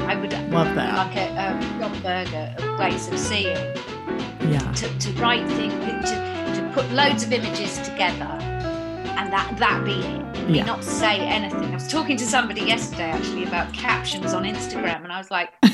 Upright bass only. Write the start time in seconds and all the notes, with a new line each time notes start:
0.00 E2
0.31 C#2
0.63 D2
0.95 B1
1.29 C#2
1.61 D#2
1.93 F#2
2.25 A#2
2.58 B2
2.90 A2
3.22 F#2
3.55 B1
3.74 muted upright bass stroke
3.87 F#1
4.19 A1
4.51 B1
4.84 C2
5.16 E2
5.48 C#2
5.69 muted upright bass stroke
5.81 D2
6.13 F#2
6.45 C#3
6.77 B2
7.10 A2
7.43 C#3
7.75 D2
8.07 C#2
8.39 B1
8.71 A1
9.04 G1
9.37 A#1
9.69 C2
10.01 C#2
10.33 F2
10.66 G2
10.97 A2
11.30 F2
11.62 C3
11.83 muted upright bass stroke
11.94 A2
12.27 D2
12.60 E2
12.80 muted upright bass stroke
12.92 G2
13.24 F#2
13.56 D2
13.89 B1
14.10 muted upright bass stroke
14.21 E1
14.54 G1
14.75 muted upright bass stroke
14.86 A1